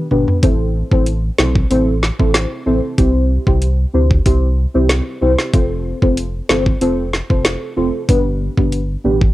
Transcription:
0.11 G1 B3 D4 G4 B4, mid tom
0.28 floor tom
0.43 A1 C4 E4 A4 C5, kick, closed hi-hat
0.92 A1 C4 E4 A4 C5, kick
1.06 closed hi-hat
1.38 B1 C4 E4 A4 C5, snare
1.55 kick
1.70 A1 C4 E4 A4 C5, closed hi-hat
2.03 snare
2.19 A1 C4 E4 A4 C5, kick
2.34 snare, closed hi-hat
2.66 A1 C4 E4 A4 C5
2.98 C2 C4 E4 G4 C5, kick, closed hi-hat
3.47 C2 C4 E4 G4 C5, kick
3.62 closed hi-hat
3.94 D2 C4 E4 G4 C5
4.11 kick
4.25 C2 C4 E4 G4 C5, kick, closed hi-hat
4.74 C2 C4 E4 G4 C5
4.89 snare, closed hi-hat
5.21 C2 C4 E4 G4 C5
5.38 snare
5.53 F1 C4 F4 A4 C5, kick, closed hi-hat
6.02 F1 C4 F4 A4 C5, kick
6.17 closed hi-hat
6.49 G1 C4 F4 A4 C5, snare
6.66 kick
6.81 F1 C4 F4 A4 C5, closed hi-hat
7.13 snare
7.30 F1 C4 F4 A4 C5, kick
7.45 snare, closed hi-hat
7.76 F1 C4 F4 A4 C5
8.08 G1 B3 D4 G4 B4, kick, closed hi-hat
8.57 G1 B3 D4 G4 B4, kick
8.72 closed hi-hat
9.04 A1 B3 D4 G4 B4
9.21 kick

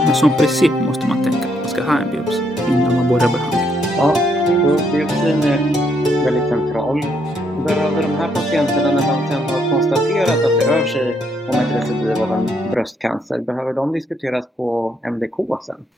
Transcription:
Already playing: G4
0.06 C3 D#4
0.38 C4
1.01 G3
1.32 G2 A#3
1.64 A#3
2.27 A4
2.57 F2 C4 F4
2.90 F4
3.19 D#2 A4
3.52 F2 G4
3.83 G2 G4
4.15 F4
4.46 F2
4.77 D#2 D#4
5.09 D2 D4
5.42 D#4
5.74 F#4
6.05 A4
7.02 D#2
7.35 F#2
7.68 G2 G3 A#3 A4
8.02 A#3
8.35 D4
8.68 F4
8.98 D#3 G4
9.31 D#4
9.48 F4
9.96 A4
10.25 A#2 A#4
10.60 C5
11.21 F4
11.52 D2 D4 F#4
11.85 F#4
12.15 F#2
12.48 G2

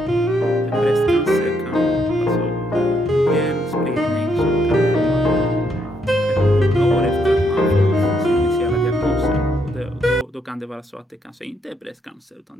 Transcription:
0.06 A#1 F4
0.28 G4
0.41 G3 C4 F4 A#4 D5
0.72 D3 G#3 G#4 C5 D#5 G5
1.06 F2 F4
1.26 F3 G#3 A#3 D#4 G4 C5
1.72 F3 A#3 D#4 G#4 C5
1.84 D#2
1.94 B1
2.06 A#1 F4
2.26 F3 A#3 D#4 G#4 C5
2.72 G#3 D4 F4 G4 C5 D#5
3.06 F1 G#4
3.26 F3 A#3 D#4 G#4 A#4 C5
3.73 F3 A#3 D#4 G#4 C5
3.93 A1 D#4
4.04 G#1
4.28 F4
4.37 D#2 D#3 G#3 D4 G4 A#4
4.70 A#1 F3 A#3 D#4 G4 G#4 D5
4.95 D#4
5.04 C2
5.25 F3 A#3 D#4 G#4 C5
5.36 A#1
5.70 A1
6.03 G#1
6.08 C5
6.36 G1 F3 A#3 D#4 G#4 C5
6.41 G#4
6.62 G4
6.71 C2
6.75 F4
6.90 G3 C4 F4 A#4 D5
7.04 D#2 G4
7.25 G4
7.37 F2
7.57 F3 G#3 A#3 D#4 C5
7.70 G2
7.93 D#4
8.02 F#2 D#3 G#3 C#4 F#4 B4
8.24 F4
8.36 D#2
8.68 A#1 F#4
8.92 D#4
9.01 B1 D3 G3 C4 F4 A#4
9.22 D#3 G#3 C#4 F#4 B4
9.34 C#2
9.67 A#1
10.01 B1 B4

